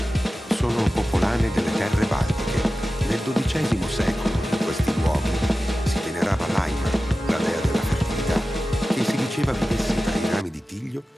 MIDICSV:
0, 0, Header, 1, 4, 480
1, 0, Start_track
1, 0, Tempo, 357143
1, 1159, Time_signature, 4, 2, 24, 8
1, 14000, End_track
2, 0, Start_track
2, 0, Title_t, "Ambient pad"
2, 0, Program_c, 0, 92
2, 0, Note_on_c, 0, 61, 79
2, 0, Note_on_c, 0, 68, 74
2, 0, Note_on_c, 0, 70, 73
2, 0, Note_on_c, 0, 72, 89
2, 3039, Note_off_c, 0, 61, 0
2, 3039, Note_off_c, 0, 70, 0
2, 3041, Note_off_c, 0, 72, 0
2, 3079, Note_on_c, 0, 67, 76
2, 3080, Note_on_c, 0, 65, 82
2, 3085, Note_on_c, 0, 75, 89
2, 6865, Note_off_c, 0, 68, 0
2, 6881, Note_off_c, 0, 65, 0
2, 6881, Note_off_c, 0, 67, 0
2, 6883, Note_off_c, 0, 75, 0
2, 6913, Note_on_c, 0, 72, 89
2, 6916, Note_on_c, 0, 61, 77
2, 6917, Note_on_c, 0, 70, 72
2, 6918, Note_on_c, 0, 68, 75
2, 10717, Note_off_c, 0, 72, 0
2, 10719, Note_off_c, 0, 61, 0
2, 10720, Note_off_c, 0, 70, 0
2, 10762, Note_on_c, 0, 65, 82
2, 10766, Note_on_c, 0, 67, 74
2, 10767, Note_on_c, 0, 75, 89
2, 14000, Note_off_c, 0, 65, 0
2, 14000, Note_off_c, 0, 67, 0
2, 14000, Note_off_c, 0, 68, 0
2, 14000, Note_off_c, 0, 75, 0
2, 14000, End_track
3, 0, Start_track
3, 0, Title_t, "808-style bass"
3, 0, Program_c, 1, 38
3, 0, Note_on_c, 1, 34, 88
3, 181, Note_off_c, 1, 34, 0
3, 199, Note_on_c, 1, 34, 86
3, 311, Note_off_c, 1, 34, 0
3, 1161, Note_on_c, 1, 34, 101
3, 1504, Note_off_c, 1, 34, 0
3, 1527, Note_on_c, 1, 34, 85
3, 2102, Note_off_c, 1, 34, 0
3, 2841, Note_on_c, 1, 29, 96
3, 3057, Note_off_c, 1, 29, 0
3, 3086, Note_on_c, 1, 29, 102
3, 3427, Note_off_c, 1, 29, 0
3, 3446, Note_on_c, 1, 29, 89
3, 4022, Note_off_c, 1, 29, 0
3, 4041, Note_on_c, 1, 29, 87
3, 4152, Note_off_c, 1, 29, 0
3, 4996, Note_on_c, 1, 29, 99
3, 5342, Note_off_c, 1, 29, 0
3, 5366, Note_on_c, 1, 29, 88
3, 5941, Note_off_c, 1, 29, 0
3, 6680, Note_on_c, 1, 36, 96
3, 6896, Note_off_c, 1, 36, 0
3, 6919, Note_on_c, 1, 34, 101
3, 7264, Note_off_c, 1, 34, 0
3, 7286, Note_on_c, 1, 34, 85
3, 7861, Note_off_c, 1, 34, 0
3, 7879, Note_on_c, 1, 34, 85
3, 7991, Note_off_c, 1, 34, 0
3, 8840, Note_on_c, 1, 34, 103
3, 9184, Note_off_c, 1, 34, 0
3, 9206, Note_on_c, 1, 34, 86
3, 9781, Note_off_c, 1, 34, 0
3, 10523, Note_on_c, 1, 29, 96
3, 10738, Note_off_c, 1, 29, 0
3, 10767, Note_on_c, 1, 29, 99
3, 11108, Note_off_c, 1, 29, 0
3, 11131, Note_on_c, 1, 29, 87
3, 11704, Note_off_c, 1, 29, 0
3, 11727, Note_on_c, 1, 29, 87
3, 11835, Note_off_c, 1, 29, 0
3, 12679, Note_on_c, 1, 29, 103
3, 13024, Note_off_c, 1, 29, 0
3, 13049, Note_on_c, 1, 29, 84
3, 13623, Note_off_c, 1, 29, 0
3, 14000, End_track
4, 0, Start_track
4, 0, Title_t, "Drums"
4, 202, Note_on_c, 9, 46, 88
4, 331, Note_on_c, 9, 38, 46
4, 337, Note_off_c, 9, 46, 0
4, 442, Note_on_c, 9, 46, 73
4, 466, Note_off_c, 9, 38, 0
4, 576, Note_off_c, 9, 46, 0
4, 679, Note_on_c, 9, 46, 88
4, 683, Note_on_c, 9, 38, 112
4, 806, Note_on_c, 9, 36, 95
4, 813, Note_off_c, 9, 46, 0
4, 817, Note_off_c, 9, 38, 0
4, 925, Note_on_c, 9, 38, 52
4, 927, Note_on_c, 9, 46, 72
4, 940, Note_off_c, 9, 36, 0
4, 1043, Note_off_c, 9, 38, 0
4, 1043, Note_on_c, 9, 38, 57
4, 1062, Note_off_c, 9, 46, 0
4, 1160, Note_on_c, 9, 36, 110
4, 1166, Note_on_c, 9, 46, 92
4, 1177, Note_off_c, 9, 38, 0
4, 1279, Note_on_c, 9, 38, 54
4, 1295, Note_off_c, 9, 36, 0
4, 1301, Note_off_c, 9, 46, 0
4, 1398, Note_on_c, 9, 46, 67
4, 1413, Note_off_c, 9, 38, 0
4, 1525, Note_on_c, 9, 38, 41
4, 1533, Note_off_c, 9, 46, 0
4, 1639, Note_on_c, 9, 46, 93
4, 1647, Note_off_c, 9, 38, 0
4, 1647, Note_on_c, 9, 38, 125
4, 1765, Note_off_c, 9, 38, 0
4, 1765, Note_on_c, 9, 38, 51
4, 1773, Note_off_c, 9, 46, 0
4, 1880, Note_on_c, 9, 36, 93
4, 1895, Note_on_c, 9, 46, 72
4, 1899, Note_off_c, 9, 38, 0
4, 2014, Note_off_c, 9, 36, 0
4, 2029, Note_off_c, 9, 46, 0
4, 2114, Note_on_c, 9, 46, 71
4, 2117, Note_on_c, 9, 38, 110
4, 2242, Note_off_c, 9, 38, 0
4, 2242, Note_on_c, 9, 38, 92
4, 2248, Note_off_c, 9, 46, 0
4, 2249, Note_on_c, 9, 46, 69
4, 2297, Note_off_c, 9, 46, 0
4, 2297, Note_on_c, 9, 46, 68
4, 2303, Note_off_c, 9, 38, 0
4, 2303, Note_on_c, 9, 38, 81
4, 2348, Note_off_c, 9, 38, 0
4, 2348, Note_on_c, 9, 38, 106
4, 2359, Note_off_c, 9, 46, 0
4, 2359, Note_on_c, 9, 46, 83
4, 2482, Note_off_c, 9, 38, 0
4, 2485, Note_on_c, 9, 38, 45
4, 2494, Note_off_c, 9, 46, 0
4, 2590, Note_on_c, 9, 46, 60
4, 2596, Note_on_c, 9, 36, 95
4, 2620, Note_off_c, 9, 38, 0
4, 2715, Note_off_c, 9, 46, 0
4, 2715, Note_on_c, 9, 46, 88
4, 2718, Note_on_c, 9, 38, 115
4, 2730, Note_off_c, 9, 36, 0
4, 2842, Note_off_c, 9, 38, 0
4, 2842, Note_on_c, 9, 38, 45
4, 2850, Note_off_c, 9, 46, 0
4, 2959, Note_on_c, 9, 46, 58
4, 2966, Note_on_c, 9, 36, 88
4, 2977, Note_off_c, 9, 38, 0
4, 3070, Note_off_c, 9, 46, 0
4, 3070, Note_on_c, 9, 46, 85
4, 3087, Note_off_c, 9, 36, 0
4, 3087, Note_on_c, 9, 36, 117
4, 3202, Note_on_c, 9, 38, 56
4, 3204, Note_off_c, 9, 46, 0
4, 3221, Note_off_c, 9, 36, 0
4, 3314, Note_off_c, 9, 38, 0
4, 3314, Note_on_c, 9, 38, 43
4, 3323, Note_on_c, 9, 46, 81
4, 3446, Note_off_c, 9, 38, 0
4, 3446, Note_on_c, 9, 38, 48
4, 3458, Note_off_c, 9, 46, 0
4, 3559, Note_off_c, 9, 38, 0
4, 3559, Note_on_c, 9, 38, 127
4, 3559, Note_on_c, 9, 46, 81
4, 3678, Note_off_c, 9, 38, 0
4, 3678, Note_on_c, 9, 38, 43
4, 3693, Note_off_c, 9, 46, 0
4, 3799, Note_off_c, 9, 38, 0
4, 3799, Note_on_c, 9, 38, 51
4, 3800, Note_on_c, 9, 46, 74
4, 3934, Note_off_c, 9, 38, 0
4, 3935, Note_off_c, 9, 46, 0
4, 4041, Note_on_c, 9, 46, 86
4, 4171, Note_on_c, 9, 38, 49
4, 4175, Note_off_c, 9, 46, 0
4, 4280, Note_on_c, 9, 46, 67
4, 4305, Note_off_c, 9, 38, 0
4, 4415, Note_off_c, 9, 46, 0
4, 4518, Note_on_c, 9, 38, 124
4, 4521, Note_on_c, 9, 46, 91
4, 4639, Note_on_c, 9, 36, 104
4, 4652, Note_off_c, 9, 38, 0
4, 4655, Note_off_c, 9, 46, 0
4, 4752, Note_on_c, 9, 46, 67
4, 4761, Note_on_c, 9, 38, 54
4, 4774, Note_off_c, 9, 36, 0
4, 4882, Note_off_c, 9, 38, 0
4, 4882, Note_on_c, 9, 38, 58
4, 4887, Note_off_c, 9, 46, 0
4, 4994, Note_on_c, 9, 36, 108
4, 5004, Note_on_c, 9, 46, 98
4, 5017, Note_off_c, 9, 38, 0
4, 5122, Note_on_c, 9, 38, 55
4, 5128, Note_off_c, 9, 36, 0
4, 5138, Note_off_c, 9, 46, 0
4, 5237, Note_on_c, 9, 46, 71
4, 5257, Note_off_c, 9, 38, 0
4, 5368, Note_on_c, 9, 38, 44
4, 5371, Note_off_c, 9, 46, 0
4, 5471, Note_on_c, 9, 46, 80
4, 5477, Note_off_c, 9, 38, 0
4, 5477, Note_on_c, 9, 38, 122
4, 5594, Note_off_c, 9, 38, 0
4, 5594, Note_on_c, 9, 38, 53
4, 5606, Note_off_c, 9, 46, 0
4, 5717, Note_on_c, 9, 46, 79
4, 5720, Note_off_c, 9, 38, 0
4, 5720, Note_on_c, 9, 38, 110
4, 5842, Note_on_c, 9, 36, 90
4, 5851, Note_off_c, 9, 46, 0
4, 5854, Note_off_c, 9, 38, 0
4, 5956, Note_on_c, 9, 38, 51
4, 5960, Note_on_c, 9, 46, 67
4, 5976, Note_off_c, 9, 36, 0
4, 6079, Note_off_c, 9, 46, 0
4, 6079, Note_on_c, 9, 46, 85
4, 6082, Note_off_c, 9, 38, 0
4, 6082, Note_on_c, 9, 38, 99
4, 6188, Note_off_c, 9, 38, 0
4, 6188, Note_on_c, 9, 38, 107
4, 6200, Note_off_c, 9, 46, 0
4, 6200, Note_on_c, 9, 46, 84
4, 6319, Note_off_c, 9, 38, 0
4, 6319, Note_on_c, 9, 38, 47
4, 6335, Note_off_c, 9, 46, 0
4, 6441, Note_on_c, 9, 36, 88
4, 6441, Note_on_c, 9, 46, 64
4, 6454, Note_off_c, 9, 38, 0
4, 6558, Note_off_c, 9, 46, 0
4, 6558, Note_on_c, 9, 38, 115
4, 6558, Note_on_c, 9, 46, 87
4, 6575, Note_off_c, 9, 36, 0
4, 6675, Note_off_c, 9, 38, 0
4, 6675, Note_on_c, 9, 38, 44
4, 6692, Note_off_c, 9, 46, 0
4, 6800, Note_on_c, 9, 46, 57
4, 6802, Note_on_c, 9, 36, 94
4, 6809, Note_off_c, 9, 38, 0
4, 6918, Note_off_c, 9, 36, 0
4, 6918, Note_off_c, 9, 46, 0
4, 6918, Note_on_c, 9, 36, 102
4, 6918, Note_on_c, 9, 46, 95
4, 7047, Note_on_c, 9, 38, 57
4, 7052, Note_off_c, 9, 36, 0
4, 7052, Note_off_c, 9, 46, 0
4, 7159, Note_on_c, 9, 46, 77
4, 7167, Note_off_c, 9, 38, 0
4, 7167, Note_on_c, 9, 38, 46
4, 7285, Note_off_c, 9, 38, 0
4, 7285, Note_on_c, 9, 38, 49
4, 7294, Note_off_c, 9, 46, 0
4, 7387, Note_off_c, 9, 38, 0
4, 7387, Note_on_c, 9, 38, 114
4, 7402, Note_on_c, 9, 46, 96
4, 7521, Note_off_c, 9, 38, 0
4, 7522, Note_on_c, 9, 38, 43
4, 7536, Note_off_c, 9, 46, 0
4, 7633, Note_on_c, 9, 46, 71
4, 7635, Note_off_c, 9, 38, 0
4, 7635, Note_on_c, 9, 38, 46
4, 7767, Note_off_c, 9, 46, 0
4, 7770, Note_off_c, 9, 38, 0
4, 7878, Note_on_c, 9, 46, 82
4, 8003, Note_on_c, 9, 38, 44
4, 8012, Note_off_c, 9, 46, 0
4, 8105, Note_on_c, 9, 46, 69
4, 8138, Note_off_c, 9, 38, 0
4, 8239, Note_off_c, 9, 46, 0
4, 8358, Note_on_c, 9, 46, 82
4, 8360, Note_on_c, 9, 38, 127
4, 8486, Note_on_c, 9, 36, 99
4, 8492, Note_off_c, 9, 46, 0
4, 8494, Note_off_c, 9, 38, 0
4, 8595, Note_on_c, 9, 46, 64
4, 8602, Note_on_c, 9, 38, 53
4, 8621, Note_off_c, 9, 36, 0
4, 8723, Note_off_c, 9, 38, 0
4, 8723, Note_on_c, 9, 38, 60
4, 8729, Note_off_c, 9, 46, 0
4, 8837, Note_on_c, 9, 36, 117
4, 8840, Note_on_c, 9, 46, 89
4, 8858, Note_off_c, 9, 38, 0
4, 8959, Note_on_c, 9, 38, 55
4, 8972, Note_off_c, 9, 36, 0
4, 8975, Note_off_c, 9, 46, 0
4, 9094, Note_off_c, 9, 38, 0
4, 9094, Note_on_c, 9, 46, 67
4, 9204, Note_on_c, 9, 38, 42
4, 9228, Note_off_c, 9, 46, 0
4, 9307, Note_on_c, 9, 46, 81
4, 9326, Note_off_c, 9, 38, 0
4, 9326, Note_on_c, 9, 38, 124
4, 9436, Note_off_c, 9, 38, 0
4, 9436, Note_on_c, 9, 38, 52
4, 9442, Note_off_c, 9, 46, 0
4, 9552, Note_on_c, 9, 36, 97
4, 9559, Note_on_c, 9, 46, 67
4, 9570, Note_off_c, 9, 38, 0
4, 9686, Note_off_c, 9, 36, 0
4, 9694, Note_off_c, 9, 46, 0
4, 9797, Note_on_c, 9, 38, 112
4, 9804, Note_on_c, 9, 46, 74
4, 9925, Note_off_c, 9, 46, 0
4, 9925, Note_on_c, 9, 46, 71
4, 9931, Note_off_c, 9, 38, 0
4, 9934, Note_on_c, 9, 38, 93
4, 9978, Note_off_c, 9, 38, 0
4, 9978, Note_on_c, 9, 38, 88
4, 9983, Note_off_c, 9, 46, 0
4, 9983, Note_on_c, 9, 46, 64
4, 10037, Note_off_c, 9, 46, 0
4, 10037, Note_on_c, 9, 46, 75
4, 10038, Note_off_c, 9, 38, 0
4, 10038, Note_on_c, 9, 38, 104
4, 10159, Note_off_c, 9, 38, 0
4, 10159, Note_on_c, 9, 38, 45
4, 10172, Note_off_c, 9, 46, 0
4, 10271, Note_on_c, 9, 36, 87
4, 10277, Note_on_c, 9, 46, 63
4, 10293, Note_off_c, 9, 38, 0
4, 10406, Note_off_c, 9, 36, 0
4, 10408, Note_off_c, 9, 46, 0
4, 10408, Note_on_c, 9, 46, 83
4, 10409, Note_on_c, 9, 38, 117
4, 10527, Note_off_c, 9, 38, 0
4, 10527, Note_on_c, 9, 38, 47
4, 10543, Note_off_c, 9, 46, 0
4, 10640, Note_on_c, 9, 36, 82
4, 10646, Note_on_c, 9, 46, 60
4, 10661, Note_off_c, 9, 38, 0
4, 10754, Note_off_c, 9, 46, 0
4, 10754, Note_on_c, 9, 46, 96
4, 10766, Note_off_c, 9, 36, 0
4, 10766, Note_on_c, 9, 36, 107
4, 10877, Note_on_c, 9, 38, 58
4, 10888, Note_off_c, 9, 46, 0
4, 10901, Note_off_c, 9, 36, 0
4, 10989, Note_off_c, 9, 38, 0
4, 10989, Note_on_c, 9, 38, 42
4, 10999, Note_on_c, 9, 46, 74
4, 11123, Note_off_c, 9, 38, 0
4, 11133, Note_off_c, 9, 46, 0
4, 11135, Note_on_c, 9, 38, 46
4, 11235, Note_off_c, 9, 38, 0
4, 11235, Note_on_c, 9, 38, 121
4, 11236, Note_on_c, 9, 46, 87
4, 11363, Note_off_c, 9, 38, 0
4, 11363, Note_on_c, 9, 38, 44
4, 11371, Note_off_c, 9, 46, 0
4, 11481, Note_on_c, 9, 46, 74
4, 11485, Note_off_c, 9, 38, 0
4, 11485, Note_on_c, 9, 38, 47
4, 11615, Note_off_c, 9, 46, 0
4, 11619, Note_off_c, 9, 38, 0
4, 11730, Note_on_c, 9, 46, 93
4, 11849, Note_on_c, 9, 38, 44
4, 11864, Note_off_c, 9, 46, 0
4, 11963, Note_off_c, 9, 38, 0
4, 11963, Note_on_c, 9, 38, 99
4, 11968, Note_on_c, 9, 46, 84
4, 12081, Note_off_c, 9, 46, 0
4, 12081, Note_on_c, 9, 46, 76
4, 12090, Note_off_c, 9, 38, 0
4, 12090, Note_on_c, 9, 38, 101
4, 12203, Note_off_c, 9, 38, 0
4, 12203, Note_on_c, 9, 38, 111
4, 12204, Note_off_c, 9, 46, 0
4, 12204, Note_on_c, 9, 46, 74
4, 12326, Note_off_c, 9, 46, 0
4, 12326, Note_on_c, 9, 46, 77
4, 12329, Note_off_c, 9, 38, 0
4, 12329, Note_on_c, 9, 38, 103
4, 12439, Note_off_c, 9, 46, 0
4, 12439, Note_on_c, 9, 46, 73
4, 12463, Note_off_c, 9, 38, 0
4, 12566, Note_on_c, 9, 42, 44
4, 12574, Note_off_c, 9, 46, 0
4, 12680, Note_on_c, 9, 36, 109
4, 12684, Note_on_c, 9, 46, 96
4, 12700, Note_off_c, 9, 42, 0
4, 12804, Note_on_c, 9, 38, 53
4, 12814, Note_off_c, 9, 36, 0
4, 12818, Note_off_c, 9, 46, 0
4, 12919, Note_on_c, 9, 46, 74
4, 12926, Note_off_c, 9, 38, 0
4, 12926, Note_on_c, 9, 38, 99
4, 13039, Note_off_c, 9, 38, 0
4, 13039, Note_on_c, 9, 38, 104
4, 13052, Note_off_c, 9, 46, 0
4, 13052, Note_on_c, 9, 46, 75
4, 13154, Note_off_c, 9, 38, 0
4, 13154, Note_on_c, 9, 38, 99
4, 13173, Note_off_c, 9, 46, 0
4, 13173, Note_on_c, 9, 46, 77
4, 13286, Note_off_c, 9, 46, 0
4, 13286, Note_on_c, 9, 46, 81
4, 13289, Note_off_c, 9, 38, 0
4, 13295, Note_on_c, 9, 38, 106
4, 13406, Note_off_c, 9, 46, 0
4, 13406, Note_on_c, 9, 46, 79
4, 13407, Note_off_c, 9, 38, 0
4, 13407, Note_on_c, 9, 38, 102
4, 13531, Note_off_c, 9, 46, 0
4, 13531, Note_on_c, 9, 46, 77
4, 13532, Note_off_c, 9, 38, 0
4, 13532, Note_on_c, 9, 38, 101
4, 13643, Note_off_c, 9, 38, 0
4, 13643, Note_off_c, 9, 46, 0
4, 13643, Note_on_c, 9, 38, 99
4, 13643, Note_on_c, 9, 46, 85
4, 13760, Note_off_c, 9, 38, 0
4, 13760, Note_on_c, 9, 38, 96
4, 13768, Note_off_c, 9, 46, 0
4, 13768, Note_on_c, 9, 46, 74
4, 13880, Note_off_c, 9, 46, 0
4, 13880, Note_on_c, 9, 46, 80
4, 13881, Note_off_c, 9, 38, 0
4, 13881, Note_on_c, 9, 38, 97
4, 14000, Note_off_c, 9, 38, 0
4, 14000, Note_off_c, 9, 46, 0
4, 14000, End_track
0, 0, End_of_file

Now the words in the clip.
Sono popolane delle terre baltiche. Nel XII secolo, in questi luoghi, si venerava Laima, la dea della fertilità, che si diceva vivesse tra i rami di tiglio